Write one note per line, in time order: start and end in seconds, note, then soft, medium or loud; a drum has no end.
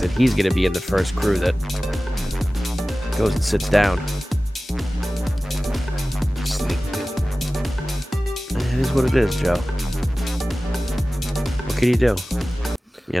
0.00 0.14 G1 medium
0.00 kick medium
0.00 snare loud
0.00 closed hi-hat medium
0.00 cabasa soft
0.16 0.38 G1 medium
0.16 cross-stick medium
0.27 open hi-hat medium
0.27 cabasa medium
0.40 closed hi-hat medium
0.40 cabasa soft
0.50 0.59 G4 medium
0.50 kick loud
0.50 closed hi-hat medium
0.50 cabasa soft
0.64 0.71 G4 medium
0.64 cabasa soft
0.74 open hi-hat loud
0.74 cabasa medium
0.88 1.09 A#1 medium
0.88 closed hi-hat medium
0.88 cabasa soft
0.98 kick loud
0.98 snare loud
0.98 closed hi-hat medium
0.98 cabasa soft
1.12 1.57 A#1 loud
1.22 1.35 A#3 medium
1.22 1.35 G4 medium
1.22 1.35 A4 medium
1.22 1.35 D5 medium
1.22 cross-stick medium
1.22 open hi-hat medium
1.22 cabasa medium
1.35 closed hi-hat medium
1.35 cabasa soft
1.46 kick loud
1.46 closed hi-hat medium
1.46 cabasa soft
1.59 1.81 G1 medium
1.59 cabasa soft
1.70 open hi-hat loud
1.70 cabasa medium
1.76 closed hi-hat medium
1.83 2.29 G1 medium
1.83 1.93 A#3 medium
1.83 1.93 G4 medium
1.83 1.93 A4 medium
1.83 1.90 C5 medium
1.83 1.93 D5 medium
1.83 closed hi-hat medium
1.83 cabasa soft
1.93 2.02 C5 medium
1.93 kick loud
1.93 snare loud
1.93 closed hi-hat medium
1.93 cabasa soft
2.07 cross-stick medium
2.17 open hi-hat medium
2.17 cabasa medium
2.31 2.52 F1 loud
2.31 closed hi-hat medium
2.31 cabasa soft
2.41 kick loud
2.41 closed hi-hat medium
2.41 cabasa soft
2.54 2.76 A#1 medium
2.54 snare soft
2.54 cabasa soft
2.65 open hi-hat loud
2.65 cabasa medium
2.78 3.24 A#1 medium
2.78 2.88 A#3 medium
2.78 2.88 G4 medium
2.78 2.88 A4 medium
2.78 2.88 D5 loud
2.78 closed hi-hat medium
2.78 cabasa soft
2.89 2.97 C5 medium
2.89 kick loud
2.89 snare loud
2.89 closed hi-hat medium
2.89 cabasa soft
3.02 3.70 A#3 medium
3.02 3.70 G4 medium
3.02 3.70 A4 medium
3.02 3.09 C5 medium
3.02 3.70 D5 medium
3.12 cross-stick medium
3.12 open hi-hat medium
3.12 cabasa medium
3.26 3.35 G1 medium
3.26 closed hi-hat medium
3.26 cabasa soft
3.36 3.58 G1 medium
3.36 kick loud
3.36 closed hi-hat medium
3.36 cabasa soft
3.50 cabasa soft
3.60 3.95 G1 loud
3.60 open hi-hat loud
3.60 cabasa medium
3.67 closed hi-hat medium
3.74 3.84 A#3 medium
3.74 3.84 G4 medium
3.74 3.84 A4 medium
3.74 3.84 D5 loud
3.74 closed hi-hat soft
3.74 cabasa soft
3.84 kick loud
3.84 snare loud
3.84 closed hi-hat medium
3.84 cabasa soft
3.97 4.19 G1 medium
3.97 cross-stick medium
4.08 open hi-hat loud
4.08 cabasa medium
4.21 closed hi-hat medium
4.21 cabasa soft
4.31 kick loud
4.31 closed hi-hat medium
4.31 cabasa soft
4.46 cabasa soft
4.55 open hi-hat loud
4.55 cabasa medium
4.69 4.90 A#1 medium
4.69 closed hi-hat medium
4.69 cabasa soft
4.79 kick loud
4.79 snare loud
4.79 closed hi-hat medium
4.79 cabasa soft
4.92 5.38 A#1 loud
5.03 5.16 A#3 medium
5.03 5.16 G4 medium
5.03 5.16 A4 medium
5.03 5.16 D5 medium
5.03 cross-stick medium
5.03 open hi-hat medium
5.03 cabasa medium
5.17 closed hi-hat soft
5.17 cabasa soft
5.27 kick loud
5.27 closed hi-hat medium
5.27 cabasa soft
5.40 5.62 G1 loud
5.40 cabasa soft
5.51 open hi-hat loud
5.51 cabasa medium
5.57 closed hi-hat medium
5.64 6.09 G1 medium
5.64 5.74 A#3 medium
5.64 5.74 G4 medium
5.64 5.74 A4 medium
5.64 5.74 D5 medium
5.64 closed hi-hat soft
5.64 cabasa soft
5.74 kick loud
5.74 snare loud
5.74 closed hi-hat medium
5.74 cabasa soft
5.88 cross-stick medium
5.98 open hi-hat medium
5.98 cabasa medium
6.12 6.57 G1 loud
6.12 closed hi-hat soft
6.12 cabasa soft
6.22 kick loud
6.22 closed hi-hat medium
6.22 cabasa soft
6.36 snare soft
6.36 cabasa soft
6.46 open hi-hat loud
6.46 cabasa medium
6.59 6.81 G1 loud
6.59 6.91 A#3 medium
6.59 6.91 G4 medium
6.59 6.91 A4 medium
6.59 6.91 D5 medium
6.59 closed hi-hat soft
6.59 cabasa soft
6.70 kick loud
6.70 snare loud
6.70 closed hi-hat medium
6.70 cabasa soft
6.83 7.05 G2 medium
6.83 cabasa soft
6.93 7.05 A#3 medium
6.93 7.05 G4 medium
6.93 7.05 A4 medium
6.93 7.05 D5 loud
6.93 cross-stick medium
6.93 open hi-hat medium
6.93 cabasa medium
7.07 7.51 A#3 medium
7.07 7.51 G4 medium
7.07 7.51 A4 medium
7.07 7.51 D5 medium
7.07 closed hi-hat soft
7.07 cabasa soft
7.17 7.39 G1 medium
7.17 kick loud
7.17 closed hi-hat medium
7.17 cabasa soft
7.31 cabasa soft
7.41 7.76 G1 loud
7.41 open hi-hat loud
7.41 cabasa medium
7.48 closed hi-hat medium
7.54 7.65 A#3 medium
7.54 7.65 G4 medium
7.54 7.65 A4 medium
7.54 7.65 D5 loud
7.54 closed hi-hat soft
7.54 cabasa soft
7.65 kick loud
7.65 snare loud
7.65 closed hi-hat medium
7.65 cabasa soft
7.78 8.00 G1 medium
7.78 cross-stick medium
7.89 open hi-hat medium
7.89 cabasa medium
8.02 closed hi-hat soft
8.02 cabasa soft
8.12 8.21 G4 medium
8.12 kick loud
8.12 closed hi-hat medium
8.12 cabasa soft
8.26 8.33 G4 medium
8.26 cabasa soft
8.36 open hi-hat loud
8.36 cabasa medium
8.50 8.71 A#1 medium
8.50 closed hi-hat soft
8.50 cabasa soft
8.60 kick loud
8.60 snare loud
8.60 closed hi-hat medium
8.60 cabasa soft
8.74 9.19 A#1 loud
8.84 8.97 A#3 medium
8.84 8.97 G4 medium
8.84 8.97 A4 medium
8.84 8.97 D5 loud
8.84 cross-stick medium
8.84 open hi-hat medium
8.84 cabasa medium
8.97 closed hi-hat soft
8.97 cabasa soft
9.07 9.75 A#4 medium
9.07 kick loud
9.07 closed hi-hat medium
9.07 cabasa soft
9.21 9.43 G1 medium
9.21 cabasa soft
9.31 open hi-hat loud
9.31 cabasa medium
9.38 closed hi-hat medium
9.45 9.90 G1 medium
9.45 9.55 A#3 medium
9.45 9.55 G4 medium
9.45 9.55 A4 medium
9.45 9.55 D5 medium
9.45 closed hi-hat medium
9.45 cabasa soft
9.55 kick medium
9.55 snare loud
9.55 closed hi-hat medium
9.55 cabasa soft
9.69 cross-stick medium
9.79 open hi-hat medium
9.79 cabasa medium
9.93 10.14 F1 loud
9.93 closed hi-hat medium
9.93 cabasa soft
10.03 kick loud
10.03 closed hi-hat medium
10.03 cabasa soft
10.16 10.38 A#1 loud
10.16 snare soft
10.16 cabasa soft
10.27 open hi-hat loud
10.27 cabasa medium
10.40 10.86 A#1 loud
10.40 10.50 A#3 medium
10.40 10.50 G4 medium
10.40 10.50 A4 medium
10.40 10.50 D5 loud
10.40 closed hi-hat medium
10.40 cabasa soft
10.50 kick loud
10.50 snare loud
10.50 closed hi-hat medium
10.50 cabasa soft
10.64 11.32 A#3 medium
10.64 11.32 G4 medium
10.64 11.32 A4 medium
10.64 11.32 D5 medium
10.74 cross-stick medium
10.74 open hi-hat medium
10.74 cabasa medium
10.88 10.96 G1 medium
10.88 closed hi-hat medium
10.88 cabasa soft
10.98 11.20 G1 loud
10.98 kick loud
10.98 closed hi-hat medium
10.98 cabasa soft
11.12 cabasa soft
11.22 11.57 G1 loud
11.22 open hi-hat loud
11.22 cabasa medium
11.29 closed hi-hat medium
11.35 11.46 A#3 medium
11.35 11.46 G4 medium
11.35 11.46 A4 medium
11.35 11.46 D5 loud
11.35 closed hi-hat medium
11.35 cabasa soft
11.46 kick medium
11.46 snare loud
11.46 closed hi-hat medium
11.46 cabasa soft
11.59 11.81 G1 loud
11.59 cross-stick medium
11.70 open hi-hat medium
11.70 cabasa medium
11.83 closed hi-hat medium
11.83 cabasa soft
11.93 kick loud
11.93 closed hi-hat medium
11.93 cabasa soft
12.08 cabasa soft
12.17 open hi-hat loud
12.17 cabasa medium
12.31 12.52 A#1 loud
12.31 closed hi-hat medium
12.31 cabasa soft
12.41 kick loud
12.41 snare loud
12.41 closed hi-hat medium
12.41 cabasa soft
12.55 12.76 A#1 loud
12.65 12.76 A#3 medium
12.65 12.76 G4 medium
12.65 12.76 A4 medium
12.65 12.76 D5 loud
12.65 cross-stick medium
12.65 open hi-hat medium
12.65 cabasa medium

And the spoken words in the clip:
that he's going to be in the first crew that goes and sits down. Yeah, Snake bit. It is what it is, Joe. What can you do? You